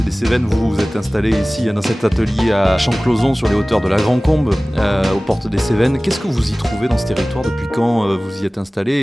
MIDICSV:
0, 0, Header, 1, 6, 480
1, 0, Start_track
1, 0, Tempo, 532387
1, 1185, Time_signature, 4, 2, 24, 8
1, 7609, End_track
2, 0, Start_track
2, 0, Title_t, "Grand piano"
2, 0, Program_c, 0, 0
2, 1197, Note_on_c, 0, 74, 88
2, 2154, Note_on_c, 0, 81, 98
2, 2179, Note_off_c, 0, 74, 0
2, 2373, Note_off_c, 0, 81, 0
2, 2397, Note_on_c, 0, 77, 102
2, 2862, Note_off_c, 0, 77, 0
2, 2876, Note_on_c, 0, 77, 83
2, 2929, Note_off_c, 0, 77, 0
2, 3108, Note_on_c, 0, 75, 92
2, 3329, Note_off_c, 0, 75, 0
2, 3352, Note_on_c, 0, 75, 77
2, 3591, Note_on_c, 0, 72, 67
2, 3595, Note_off_c, 0, 75, 0
2, 4272, Note_off_c, 0, 72, 0
2, 5038, Note_on_c, 0, 68, 80
2, 5991, Note_on_c, 0, 77, 86
2, 6020, Note_off_c, 0, 68, 0
2, 6211, Note_off_c, 0, 77, 0
2, 6226, Note_on_c, 0, 74, 88
2, 6462, Note_on_c, 0, 72, 85
2, 6473, Note_off_c, 0, 74, 0
2, 6686, Note_off_c, 0, 72, 0
2, 6708, Note_on_c, 0, 70, 78
2, 7609, Note_off_c, 0, 70, 0
2, 7609, End_track
3, 0, Start_track
3, 0, Title_t, "Grand piano"
3, 0, Program_c, 1, 0
3, 456, Note_on_c, 1, 58, 70
3, 461, Note_on_c, 1, 63, 66
3, 465, Note_on_c, 1, 67, 66
3, 469, Note_on_c, 1, 70, 75
3, 932, Note_off_c, 1, 58, 0
3, 935, Note_off_c, 1, 63, 0
3, 937, Note_off_c, 1, 67, 0
3, 939, Note_off_c, 1, 70, 0
3, 1180, Note_on_c, 1, 57, 70
3, 1187, Note_on_c, 1, 62, 60
3, 1190, Note_on_c, 1, 65, 59
3, 1198, Note_on_c, 1, 69, 72
3, 1811, Note_off_c, 1, 57, 0
3, 1815, Note_off_c, 1, 62, 0
3, 1816, Note_off_c, 1, 65, 0
3, 1820, Note_off_c, 1, 69, 0
3, 2376, Note_on_c, 1, 57, 55
3, 2381, Note_on_c, 1, 62, 51
3, 2389, Note_on_c, 1, 65, 51
3, 2392, Note_on_c, 1, 69, 60
3, 2852, Note_off_c, 1, 57, 0
3, 2855, Note_off_c, 1, 62, 0
3, 2858, Note_off_c, 1, 65, 0
3, 2860, Note_off_c, 1, 69, 0
3, 3097, Note_on_c, 1, 60, 69
3, 3102, Note_on_c, 1, 63, 67
3, 3105, Note_on_c, 1, 67, 66
3, 3115, Note_on_c, 1, 70, 72
3, 3730, Note_off_c, 1, 60, 0
3, 3732, Note_off_c, 1, 63, 0
3, 3734, Note_off_c, 1, 67, 0
3, 3739, Note_off_c, 1, 70, 0
3, 4299, Note_on_c, 1, 60, 75
3, 4308, Note_on_c, 1, 67, 69
3, 4308, Note_on_c, 1, 84, 61
3, 4309, Note_on_c, 1, 63, 65
3, 4313, Note_on_c, 1, 70, 76
3, 4530, Note_off_c, 1, 84, 0
3, 4552, Note_on_c, 1, 82, 65
3, 4772, Note_off_c, 1, 82, 0
3, 4774, Note_off_c, 1, 60, 0
3, 4778, Note_off_c, 1, 67, 0
3, 4779, Note_off_c, 1, 63, 0
3, 4781, Note_off_c, 1, 70, 0
3, 4796, Note_on_c, 1, 79, 59
3, 5008, Note_on_c, 1, 62, 69
3, 5014, Note_off_c, 1, 79, 0
3, 5016, Note_on_c, 1, 65, 61
3, 5024, Note_on_c, 1, 68, 65
3, 5027, Note_on_c, 1, 70, 82
3, 5645, Note_off_c, 1, 62, 0
3, 5650, Note_off_c, 1, 65, 0
3, 5654, Note_off_c, 1, 68, 0
3, 5655, Note_off_c, 1, 70, 0
3, 6223, Note_on_c, 1, 62, 62
3, 6225, Note_on_c, 1, 65, 61
3, 6234, Note_on_c, 1, 68, 57
3, 6238, Note_on_c, 1, 70, 69
3, 6696, Note_off_c, 1, 62, 0
3, 6697, Note_off_c, 1, 65, 0
3, 6701, Note_off_c, 1, 68, 0
3, 6703, Note_off_c, 1, 70, 0
3, 6943, Note_on_c, 1, 58, 75
3, 6947, Note_on_c, 1, 63, 65
3, 6955, Note_on_c, 1, 67, 64
3, 6955, Note_on_c, 1, 70, 79
3, 7572, Note_off_c, 1, 58, 0
3, 7574, Note_off_c, 1, 63, 0
3, 7578, Note_off_c, 1, 67, 0
3, 7578, Note_off_c, 1, 70, 0
3, 7609, End_track
4, 0, Start_track
4, 0, Title_t, "Fingered electric bass"
4, 0, Program_c, 2, 33
4, 104, Note_on_c, 2, 43, 78
4, 200, Note_off_c, 2, 43, 0
4, 225, Note_on_c, 2, 41, 82
4, 510, Note_off_c, 2, 41, 0
4, 583, Note_on_c, 2, 39, 74
4, 774, Note_off_c, 2, 39, 0
4, 938, Note_on_c, 2, 36, 78
4, 1036, Note_off_c, 2, 36, 0
4, 1060, Note_on_c, 2, 36, 73
4, 1157, Note_off_c, 2, 36, 0
4, 1186, Note_on_c, 2, 38, 88
4, 1375, Note_off_c, 2, 38, 0
4, 1426, Note_on_c, 2, 43, 77
4, 1711, Note_off_c, 2, 43, 0
4, 1909, Note_on_c, 2, 41, 78
4, 2003, Note_off_c, 2, 41, 0
4, 2027, Note_on_c, 2, 36, 83
4, 2121, Note_off_c, 2, 36, 0
4, 2386, Note_on_c, 2, 38, 78
4, 2576, Note_off_c, 2, 38, 0
4, 2624, Note_on_c, 2, 33, 80
4, 2814, Note_off_c, 2, 33, 0
4, 2866, Note_on_c, 2, 34, 70
4, 3056, Note_off_c, 2, 34, 0
4, 3109, Note_on_c, 2, 36, 91
4, 3297, Note_off_c, 2, 36, 0
4, 3340, Note_on_c, 2, 39, 78
4, 3627, Note_off_c, 2, 39, 0
4, 3832, Note_on_c, 2, 36, 76
4, 3924, Note_off_c, 2, 36, 0
4, 3933, Note_on_c, 2, 39, 78
4, 4032, Note_off_c, 2, 39, 0
4, 4069, Note_on_c, 2, 38, 80
4, 4352, Note_off_c, 2, 38, 0
4, 4416, Note_on_c, 2, 36, 81
4, 4610, Note_off_c, 2, 36, 0
4, 4775, Note_on_c, 2, 33, 77
4, 4874, Note_off_c, 2, 33, 0
4, 4895, Note_on_c, 2, 33, 69
4, 4994, Note_off_c, 2, 33, 0
4, 5023, Note_on_c, 2, 34, 102
4, 5214, Note_off_c, 2, 34, 0
4, 5261, Note_on_c, 2, 39, 78
4, 5548, Note_off_c, 2, 39, 0
4, 5750, Note_on_c, 2, 38, 77
4, 5843, Note_off_c, 2, 38, 0
4, 5868, Note_on_c, 2, 32, 75
4, 5962, Note_off_c, 2, 32, 0
4, 6228, Note_on_c, 2, 34, 84
4, 6417, Note_off_c, 2, 34, 0
4, 6476, Note_on_c, 2, 36, 89
4, 6662, Note_off_c, 2, 36, 0
4, 6714, Note_on_c, 2, 38, 83
4, 6900, Note_off_c, 2, 38, 0
4, 7609, End_track
5, 0, Start_track
5, 0, Title_t, "Muted fingered electric bass strokes"
5, 2263, Note_on_c, 9, 29, 45
5, 2353, Note_off_c, 9, 29, 0
5, 6106, Note_on_c, 9, 29, 44
5, 6196, Note_off_c, 9, 29, 0
5, 7609, End_track
6, 0, Start_track
6, 0, Title_t, "Drums"
6, 224, Note_on_c, 9, 38, 91
6, 226, Note_on_c, 9, 42, 76
6, 227, Note_on_c, 9, 36, 78
6, 314, Note_off_c, 9, 38, 0
6, 316, Note_off_c, 9, 42, 0
6, 318, Note_off_c, 9, 36, 0
6, 465, Note_on_c, 9, 42, 57
6, 468, Note_on_c, 9, 36, 87
6, 555, Note_off_c, 9, 42, 0
6, 558, Note_off_c, 9, 36, 0
6, 701, Note_on_c, 9, 42, 66
6, 709, Note_on_c, 9, 38, 100
6, 792, Note_off_c, 9, 42, 0
6, 800, Note_off_c, 9, 38, 0
6, 944, Note_on_c, 9, 42, 68
6, 1034, Note_off_c, 9, 42, 0
6, 1187, Note_on_c, 9, 36, 85
6, 1189, Note_on_c, 9, 42, 71
6, 1192, Note_on_c, 9, 38, 91
6, 1277, Note_off_c, 9, 36, 0
6, 1279, Note_off_c, 9, 42, 0
6, 1282, Note_off_c, 9, 38, 0
6, 1423, Note_on_c, 9, 42, 77
6, 1513, Note_off_c, 9, 42, 0
6, 1660, Note_on_c, 9, 26, 87
6, 1664, Note_on_c, 9, 42, 87
6, 1670, Note_on_c, 9, 38, 108
6, 1751, Note_off_c, 9, 26, 0
6, 1755, Note_off_c, 9, 42, 0
6, 1760, Note_off_c, 9, 38, 0
6, 1905, Note_on_c, 9, 42, 59
6, 1910, Note_on_c, 9, 36, 80
6, 1995, Note_off_c, 9, 42, 0
6, 2000, Note_off_c, 9, 36, 0
6, 2035, Note_on_c, 9, 38, 35
6, 2125, Note_off_c, 9, 38, 0
6, 2151, Note_on_c, 9, 36, 83
6, 2152, Note_on_c, 9, 38, 104
6, 2154, Note_on_c, 9, 42, 76
6, 2241, Note_off_c, 9, 36, 0
6, 2242, Note_off_c, 9, 38, 0
6, 2244, Note_off_c, 9, 42, 0
6, 2390, Note_on_c, 9, 36, 81
6, 2391, Note_on_c, 9, 42, 57
6, 2480, Note_off_c, 9, 36, 0
6, 2481, Note_off_c, 9, 42, 0
6, 2629, Note_on_c, 9, 26, 78
6, 2629, Note_on_c, 9, 42, 70
6, 2637, Note_on_c, 9, 38, 108
6, 2719, Note_off_c, 9, 26, 0
6, 2719, Note_off_c, 9, 42, 0
6, 2727, Note_off_c, 9, 38, 0
6, 2864, Note_on_c, 9, 42, 62
6, 2954, Note_off_c, 9, 42, 0
6, 3110, Note_on_c, 9, 36, 87
6, 3111, Note_on_c, 9, 42, 72
6, 3113, Note_on_c, 9, 38, 95
6, 3200, Note_off_c, 9, 36, 0
6, 3201, Note_off_c, 9, 42, 0
6, 3204, Note_off_c, 9, 38, 0
6, 3354, Note_on_c, 9, 42, 73
6, 3444, Note_off_c, 9, 42, 0
6, 3475, Note_on_c, 9, 42, 51
6, 3565, Note_off_c, 9, 42, 0
6, 3586, Note_on_c, 9, 42, 91
6, 3591, Note_on_c, 9, 38, 94
6, 3593, Note_on_c, 9, 26, 93
6, 3676, Note_off_c, 9, 42, 0
6, 3681, Note_off_c, 9, 38, 0
6, 3683, Note_off_c, 9, 26, 0
6, 3832, Note_on_c, 9, 36, 82
6, 3835, Note_on_c, 9, 42, 58
6, 3922, Note_off_c, 9, 36, 0
6, 3925, Note_off_c, 9, 42, 0
6, 4071, Note_on_c, 9, 36, 87
6, 4072, Note_on_c, 9, 38, 108
6, 4074, Note_on_c, 9, 42, 75
6, 4161, Note_off_c, 9, 36, 0
6, 4162, Note_off_c, 9, 38, 0
6, 4164, Note_off_c, 9, 42, 0
6, 4308, Note_on_c, 9, 36, 95
6, 4309, Note_on_c, 9, 42, 58
6, 4398, Note_off_c, 9, 36, 0
6, 4399, Note_off_c, 9, 42, 0
6, 4541, Note_on_c, 9, 42, 79
6, 4542, Note_on_c, 9, 26, 88
6, 4549, Note_on_c, 9, 38, 112
6, 4631, Note_off_c, 9, 42, 0
6, 4632, Note_off_c, 9, 26, 0
6, 4639, Note_off_c, 9, 38, 0
6, 4783, Note_on_c, 9, 42, 70
6, 4873, Note_off_c, 9, 42, 0
6, 5027, Note_on_c, 9, 36, 81
6, 5027, Note_on_c, 9, 42, 67
6, 5030, Note_on_c, 9, 38, 92
6, 5117, Note_off_c, 9, 36, 0
6, 5117, Note_off_c, 9, 42, 0
6, 5120, Note_off_c, 9, 38, 0
6, 5271, Note_on_c, 9, 42, 78
6, 5362, Note_off_c, 9, 42, 0
6, 5398, Note_on_c, 9, 42, 44
6, 5488, Note_off_c, 9, 42, 0
6, 5504, Note_on_c, 9, 42, 89
6, 5507, Note_on_c, 9, 26, 84
6, 5509, Note_on_c, 9, 38, 101
6, 5594, Note_off_c, 9, 42, 0
6, 5597, Note_off_c, 9, 26, 0
6, 5599, Note_off_c, 9, 38, 0
6, 5751, Note_on_c, 9, 36, 88
6, 5752, Note_on_c, 9, 42, 62
6, 5841, Note_off_c, 9, 36, 0
6, 5842, Note_off_c, 9, 42, 0
6, 5880, Note_on_c, 9, 38, 34
6, 5970, Note_off_c, 9, 38, 0
6, 5991, Note_on_c, 9, 36, 87
6, 5992, Note_on_c, 9, 38, 104
6, 5994, Note_on_c, 9, 42, 79
6, 6081, Note_off_c, 9, 36, 0
6, 6082, Note_off_c, 9, 38, 0
6, 6084, Note_off_c, 9, 42, 0
6, 6231, Note_on_c, 9, 36, 90
6, 6233, Note_on_c, 9, 42, 59
6, 6321, Note_off_c, 9, 36, 0
6, 6324, Note_off_c, 9, 42, 0
6, 6460, Note_on_c, 9, 26, 82
6, 6465, Note_on_c, 9, 42, 71
6, 6473, Note_on_c, 9, 38, 104
6, 6550, Note_off_c, 9, 26, 0
6, 6555, Note_off_c, 9, 42, 0
6, 6563, Note_off_c, 9, 38, 0
6, 6701, Note_on_c, 9, 42, 67
6, 6791, Note_off_c, 9, 42, 0
6, 7609, End_track
0, 0, End_of_file